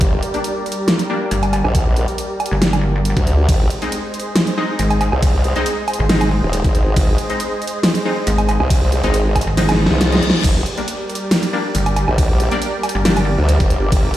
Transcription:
Already playing: G3 G4 A#4 D5
0.01 G1, kick, closed hi-hat
0.23 closed hi-hat
0.34 G3 A#3 D4, closed hi-hat
0.44 closed hi-hat
0.66 closed hi-hat
0.72 closed hi-hat
0.88 snare, closed hi-hat
0.99 closed hi-hat
1.10 G3 A#3 D4
1.31 G1, closed hi-hat
1.43 closed hi-hat, low woodblock
1.53 closed hi-hat, low woodblock
1.65 A#1, low woodblock
1.75 kick, closed hi-hat
1.96 closed hi-hat
2.08 closed hi-hat
2.18 closed hi-hat
2.40 closed hi-hat, low woodblock
2.46 closed hi-hat
2.51 G1
2.62 snare, closed hi-hat
2.73 closed hi-hat, low woodblock
3.05 closed hi-hat
3.17 D2, kick, closed hi-hat
3.27 closed hi-hat
3.49 G#1 G#3 G#4 C5 D#5, kick, closed hi-hat, ride
3.70 closed hi-hat
3.82 G#3 C4 D#4, closed hi-hat
3.92 closed hi-hat, ride
4.14 closed hi-hat
4.20 closed hi-hat
4.36 snare, closed hi-hat, ride
4.47 closed hi-hat
4.57 G#3 C4 D#4
4.79 G#1, closed hi-hat, ride
4.91 closed hi-hat, low woodblock
5.01 closed hi-hat, low woodblock
5.12 C2, low woodblock
5.22 kick, closed hi-hat, ride
5.44 closed hi-hat
5.56 G#3 C4 D#4, closed hi-hat
5.66 closed hi-hat, ride
5.88 closed hi-hat, low woodblock
5.93 closed hi-hat
5.99 G#1
6.09 G#3 C4 D#4, snare, closed hi-hat, ride
6.21 closed hi-hat, low woodblock
6.43 D#1
6.53 closed hi-hat, ride
6.64 G#1, kick, closed hi-hat
6.75 closed hi-hat
6.96 G#1, kick, closed hi-hat, ride
7.18 closed hi-hat
7.30 G#3 C4 D#4, closed hi-hat
7.40 closed hi-hat, ride
7.62 closed hi-hat
7.67 closed hi-hat
7.83 snare, closed hi-hat, ride
7.95 closed hi-hat
8.05 G#3 C4 D#4
8.27 G#1, closed hi-hat, ride
8.38 closed hi-hat, low woodblock
8.49 closed hi-hat, low woodblock
8.60 C2, low woodblock
8.70 kick, closed hi-hat, ride
8.92 closed hi-hat
9.04 G#1 G#3 C4 D#4, closed hi-hat
9.14 closed hi-hat, ride
9.36 kick, closed hi-hat, low woodblock
9.41 closed hi-hat
9.47 G#1
9.57 G#3 C4 D#4, snare, closed hi-hat, ride, reverse cymbal
9.69 snare, closed hi-hat, low woodblock
9.86 snare
9.91 C2
10.01 snare, closed hi-hat, ride
10.12 G#3 C4 D#4, snare, closed hi-hat
10.23 closed hi-hat
10.30 snare
10.44 G1 G3 G4 A#4 D5, kick, closed hi-hat, crash, ride
10.66 closed hi-hat
10.78 G3 A#3 D4, closed hi-hat
10.88 closed hi-hat, ride
11.10 closed hi-hat
11.15 closed hi-hat
11.31 snare, closed hi-hat, ride
11.43 closed hi-hat
11.53 G3 A#3 D4
11.75 G1, closed hi-hat, ride
11.86 closed hi-hat, low woodblock
11.96 closed hi-hat, low woodblock
12.08 A#1, low woodblock
12.18 kick, closed hi-hat, ride
12.40 closed hi-hat
12.51 G3 A#3 D4, closed hi-hat
12.62 closed hi-hat, ride
12.83 closed hi-hat, low woodblock
12.89 closed hi-hat
12.95 G1
13.05 G3 A#3 D4, snare, closed hi-hat, ride
13.17 closed hi-hat, low woodblock
13.38 D2
13.49 closed hi-hat, ride
13.60 G1, kick, closed hi-hat
13.70 closed hi-hat
13.92 G1, kick, closed hi-hat, ride

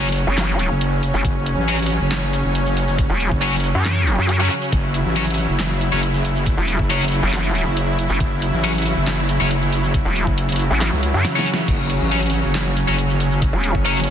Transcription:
Already playing: F#1 C#3 F#3 C#4
0.05 closed hi-hat
0.09 closed hi-hat
0.12 closed hi-hat, open hi-hat, shaker
0.27 F#1
0.38 snare, clap, closed hi-hat, shaker
0.59 closed hi-hat
0.70 F#1
0.81 closed hi-hat
1.03 open hi-hat
1.14 F#1, shaker
1.25 F#1, kick, closed hi-hat
1.46 closed hi-hat
1.57 A1
1.68 F#3 C#4 C#5, closed hi-hat
1.79 closed hi-hat
1.83 closed hi-hat
1.86 closed hi-hat, open hi-hat
2.01 F#1
2.12 snare, clap, closed hi-hat
2.33 closed hi-hat, shaker
2.44 F#1
2.55 closed hi-hat
2.66 shaker
2.77 open hi-hat
2.88 shaker
2.99 kick, closed hi-hat
3.10 E1
3.20 closed hi-hat
3.31 F#1, kick
3.42 F#3 C#4 C#5, closed hi-hat
3.53 closed hi-hat
3.56 closed hi-hat
3.60 closed hi-hat, open hi-hat, shaker
3.75 F#2
3.85 snare, clap, closed hi-hat, shaker
4.07 closed hi-hat
4.18 F#2
4.29 closed hi-hat
4.40 F#3 C#4 C#5
4.51 open hi-hat
4.62 shaker
4.72 F#1 E4, kick, closed hi-hat
4.94 closed hi-hat
5.05 A1
5.16 F#3 C#4 C#5, closed hi-hat
5.27 closed hi-hat
5.30 closed hi-hat
5.34 closed hi-hat, open hi-hat
5.49 F#1
5.59 snare, clap, closed hi-hat
5.81 closed hi-hat, shaker
5.92 F#1 F#3 C#4 C#5
6.03 closed hi-hat
6.14 shaker
6.25 open hi-hat
6.36 shaker
6.46 kick, closed hi-hat
6.57 E1
6.68 closed hi-hat
6.79 F#1, kick
6.90 F#3 C#4 C#5, closed hi-hat
7.01 closed hi-hat
7.04 closed hi-hat
7.08 closed hi-hat, open hi-hat, shaker
7.23 F#1
7.33 snare, clap, closed hi-hat, shaker
7.55 closed hi-hat
7.66 F#1
7.77 closed hi-hat
7.99 open hi-hat
8.10 F#1, shaker
8.20 F#1, kick, closed hi-hat
8.42 closed hi-hat
8.53 A1
8.63 F#3 C#4 C#5, closed hi-hat
8.75 closed hi-hat
8.78 closed hi-hat
8.82 closed hi-hat, open hi-hat
8.97 F#1
9.07 snare, clap, closed hi-hat
9.29 closed hi-hat, shaker
9.40 F#1 F#3 C#4 C#5
9.51 closed hi-hat
9.62 shaker
9.73 open hi-hat
9.84 shaker
9.94 kick, closed hi-hat
10.05 E1
10.16 closed hi-hat
10.27 F#1, kick
10.38 closed hi-hat
10.49 closed hi-hat
10.52 closed hi-hat
10.56 closed hi-hat, open hi-hat, shaker
10.71 A1
10.81 snare, clap, closed hi-hat, shaker
10.92 C#2
11.03 closed hi-hat
11.14 F#2
11.25 snare, closed hi-hat
11.35 F#3 C#4 C#5, snare
11.46 open hi-hat
11.54 snare, closed hi-hat, shaker
11.68 F#1 C#4, kick, closed hi-hat, crash
11.90 closed hi-hat
12.01 A1
12.11 F#3 C#4 C#5, closed hi-hat
12.23 closed hi-hat
12.26 closed hi-hat
12.30 closed hi-hat, open hi-hat
12.44 F#1
12.55 snare, clap, closed hi-hat
12.77 closed hi-hat, shaker
12.88 F#1 F#3 C#4 C#5
12.99 closed hi-hat
13.10 shaker
13.20 open hi-hat
13.31 shaker
13.42 kick, closed hi-hat
13.53 E1
13.64 closed hi-hat
13.75 F#1, kick
13.85 F#3 C#4 C#5, closed hi-hat
13.97 closed hi-hat
14.00 closed hi-hat
14.04 closed hi-hat, open hi-hat, shaker

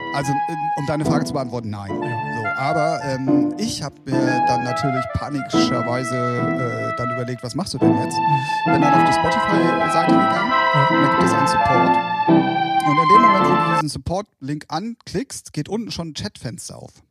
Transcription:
Already playing: E2 B5
0.23 G#5
0.77 D2 B5
1.04 E2 C3 E3 A3 B3 E4
1.88 E2 D3 A3 D4 F4 B5
2.02 A5
2.16 D2
2.44 F5
3.01 A5
3.27 D2 D3 B3 D4 F4
4.12 D2 B2 D3 G#3 B3 E4 A5
4.26 G#5
4.40 E2
4.68 E5
4.82 F5
4.96 E5
5.10 D5
5.23 G1
5.38 F5
5.52 A1 C3 E3 A3 B3 E4 E5
6.37 E1 C3 E3 A3 B3 E4
7.80 A1 C3 E3 A3 B3 E4 A5
8.65 E1 C3 E3 A3 B3 E4 F5 A5
8.81 E5 G#5
8.94 E2 B2 E3 G#3 B3 E4 B5
9.25 C5 E5
9.50 B1 B2 E3 G#3 B3 E4 G#5
9.79 G1 E5 G5
10.05 A1 E3 A3 C4 E4 B5
10.35 D5 F5
10.50 C5 E5
10.89 E1 E3 A3 C4 E4 C5
10.93 A4
11.17 A1 F3 A3 C4 F4 A5
11.60 D5 F5
11.73 A1 F3 A3 C4 F4
12.01 A#1
12.27 C2 C3 E3 G3 C4 E4 G5
12.85 C6
13.12 G1 C3 E3 G3 C4 E4 C5 E5
13.27 A4 D5
13.39 D2 D3 A3 C4 F4 A5
13.70 A4 C5

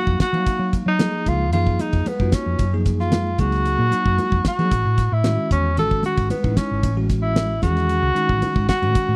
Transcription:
Already playing: F#3 A#3 D#4 F#4 F5
0.07 F2, kick
0.20 F#4, kick, snare, hi-hat pedal, ride
0.33 F#3 A#3 D#4 F5, ride
0.46 kick, hi-hat pedal, ride, muted conga
0.59 F#3
0.73 kick, hi-hat pedal, ride, muted conga
0.86 F#3 D#4
0.99 F3 A#3 D#4 G#4, snare, hi-hat pedal, ride, muted conga, high conga
1.26 C#2 F4, kick, hi-hat pedal, ride, high conga
1.52 F#2 F3 A#3 D#4 F4 G#4, hi-hat pedal, ride, muted conga, low conga
1.67 kick
1.79 D#4, hi-hat pedal, ride, high conga
1.93 F2, kick, ride
2.06 B3, muted fingered electric bass stroke, hi-hat pedal, ride, high conga
2.20 F#2 A#3 D#4 F4 F#4, kick
2.32 C#4, kick, snare, hi-hat pedal, ride
2.46 F2
2.59 F#2, kick, hi-hat pedal, ride, muted conga
2.73 F3 A#3 D#4 G#4
2.85 kick, snare, hi-hat pedal, ride
2.99 F4, snare
3.12 snare, hi-hat pedal, ride, muted conga, high conga
3.38 C#2 F#3 A#3 D#4 F#4 G#4, kick, hi-hat pedal, ride, high conga
3.52 snare, ride
3.65 hi-hat pedal, ride, muted conga
3.79 A#2
3.91 F#3 A#3 D#4 F#4, muted fingered electric bass stroke, hi-hat pedal, ride
4.06 F#2, kick
4.18 hi-hat pedal, ride, high conga
4.32 F2, kick
4.45 F#4, kick, snare, hi-hat pedal, ride
4.59 F3 F#3 A#3 D#4 G#4, snare, ride
4.71 A1, kick, hi-hat pedal, ride, muted conga
4.85 A2
4.98 kick, snare, hi-hat pedal, ride, muted conga
5.12 A2 E4
5.24 D#3 G#3 C#4 F#4, snare, hi-hat pedal, ride, muted conga, high conga
5.51 E2 C#4, kick, hi-hat pedal, ride
5.77 A1 D#3 G#3 C#4 F#4 A4, hi-hat pedal, ride, muted conga, low conga
5.91 kick
6.03 F#4, hi-hat pedal, ride, high conga
6.17 G#1, kick, ride
6.30 B3, muted fingered electric bass stroke, hi-hat pedal, ride, high conga
6.43 A1 G#3 C#4 D#4 E4, kick
6.57 C#4, kick, snare, hi-hat pedal, ride
6.71 G#1
6.83 A1, kick, hi-hat pedal, ride, muted conga
6.97 E3 G#3 C#4 F#4
7.09 kick, snare, hi-hat pedal, ride, muted conga
7.22 E4
7.36 snare, hi-hat pedal, ride, muted conga, high conga
7.62 E2 D#3 G#3 C#4 F#4 G#4, kick, hi-hat pedal, ride, high conga
7.77 snare, ride
7.89 hi-hat pedal, ride, muted conga
8.03 C#2
8.15 D#3 G#3 C#4 D#4, hi-hat pedal, ride
8.29 A1, kick
8.42 hi-hat pedal, ride, high conga
8.56 G#1, kick
8.69 F#4, muted fingered electric bass stroke, kick, snare, hi-hat pedal, ride
8.82 A2 D#3 G#3 C#4 F#4, ride
8.95 kick, hi-hat pedal, ride, muted conga
9.08 A2

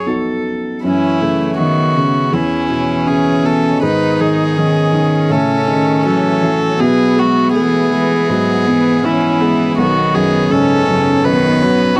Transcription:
Already playing: F#2 B3 D#4 F#4
0.06 B3 D#4 F#4 A4
0.84 F#2 E3 A3 C#4 E4 C#5 E5
1.21 C#3 A3
1.58 D#3 B3 F#4
1.94 C#3
2.32 E2 E3 B3 C#4 E4
2.69 B2
3.07 C#3 G#4
3.44 B2 A4
3.80 G#2 D#3 D#4 B4 D#5
4.20 D#3 G#4
4.57 D#3 C#4
4.93 D#3
5.30 A2 C#3 A3 A4 C#5 E5
5.67 C#3 D#3
6.05 E3 F#3 A4
6.42 E3 F#3
6.80 B2 B3 G#4 B4
7.16 G#3 F#4
7.55 E3 A3 G#4
7.91 E3 G#3
8.29 G#2 F#3 B3
8.66 E3 B3
9.03 E3 C#4 E4
9.40 G#3 B3
9.77 B1 D#3 B3 D#4 F#4 C#5
10.14 F#2 G#4
10.51 G#2 C#3 C#4 A4
10.88 F#2 C#3
11.23 B1 D#3 B3 B4
11.61 F#3 C#4
11.97 D#4 F#4

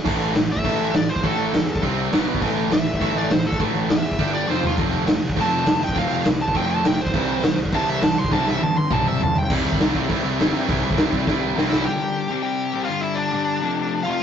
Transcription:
0.05 A1 A2 E3 A3, kick, crash
0.21 crash
0.34 A1 A2 E3, snare, crash
0.49 A1 E5, crash
0.57 kick
0.64 A1 A2 E3 A3, kick, crash
0.78 A1, crash
0.93 A1 A2 E3 D5, snare, crash
1.09 A1 C5, crash
1.16 kick
1.23 A1 A2 E3 A3 A4, kick, crash
1.38 A1, crash
1.52 E2 A2 E3, snare, crash
1.68 crash
1.76 kick
1.82 C2 C3 G3 C4, kick, crash
1.98 crash
2.11 B1 B2 F#3 B3, snare, crash
2.27 B1, crash
2.35 kick
2.42 A1 A2 E3 A3, kick, crash
2.56 crash
2.70 A1 A2 E3 E5, snare, crash
2.85 A1, crash
2.94 kick
3.00 A1 A2 E3 A3, kick, crash
3.14 A1 D5, crash
3.30 A1 A2 E3 C5, snare, crash
3.44 A1 A4, crash
3.52 kick
3.59 A1 A2 E3 A3, kick, crash
3.75 A1, crash
3.89 E2 A2 E3 E5, snare, crash
4.04 crash
4.12 kick
4.19 G1 G2 D3 G3 D4 G4, kick, crash
4.33 D5, crash
4.48 F1 F2 C3 F3 C4 F4 C5, snare
4.62 F1, floor tom
4.67 F4
4.77 F1 F2 C3 F3 A3 C4, kick, crash
4.92 crash
5.07 F1 F2 C3 F3 A3, snare, crash
5.22 F1, crash
5.30 kick
5.36 F1 F2 C3 F3 A3 C4, kick, crash
5.41 A5
5.52 F1, crash
5.66 F1 F2 C3 F3 A3, snare, crash
5.80 F1 G5, crash
5.89 kick
5.95 F1 F2 C3 F3 A3 C4 F5, kick, crash
6.10 F1 F5, crash
6.25 C2 F2 C3 F3 A3, snare, crash
6.40 A5, crash
6.48 kick
6.54 F1 F2 C3 F3 A3 C4 G5, kick, crash
6.70 A5, crash
6.83 F1 F2 C3 F3 A3 G5, snare, crash
6.99 B1 C5, crash
7.07 kick
7.14 C2 C3 E3 G3 C4, kick, crash
7.28 crash
7.43 C2 C3 E3 G3, snare, crash
7.58 C2, crash
7.65 kick
7.72 C2 C3 E3 G3 C4 A5, kick, crash
7.87 C2 E5, crash
8.02 C2 C3 E3 G3 A5, snare, crash
8.17 C2 C6, crash
8.25 kick
8.31 C2 C3 E3 G3 C4 A5, kick, snare
8.47 C2 E5, snare
8.61 G2 C3 E3 G3 A5, high tom
8.75 C6, high tom
8.90 C2 C3 E3 G3 C4 A5, kick, mid tom
9.05 E5, mid tom
9.20 C2 C3 E3 G3 A5, floor tom
9.35 C2 G5, floor tom
9.50 C2 C3 G3 C4 E4, kick, crash
9.65 C2, crash
9.72 kick
9.79 C2 C3 G3 C4 E4, snare, crash
9.95 kick, crash
10.09 C2 C3 G3 C4 E4, kick, crash
10.24 C2, crash
10.39 G1 C3 G3 C4 E4, snare, crash
10.53 G2, crash
10.68 C2 C3 G3 C4 E4, kick, crash
10.83 C2, crash
10.91 kick
10.97 C2 C3 G3 C4 E4, snare, crash
11.12 C2, kick, crash
11.27 C2 C3 G3 C4 E4, kick, snare
11.55 C2 C3 G3 C4 E4, snare
11.70 C2 E4 E5, snare
11.76 E4 E5
11.85 G2 D3 G3 G4 G5
12.29 C3 G3 C4
12.43 G4 G5
12.73 C3 G3 C4
12.85 G2 F4 F5
12.90 D3 G3
13.01 E4 E5
13.15 D4 D5
13.32 G2 D3 G3
13.61 F2 C3 F3
14.03 C3 F3 F4 F5
14.08 F2 F5
14.14 F4

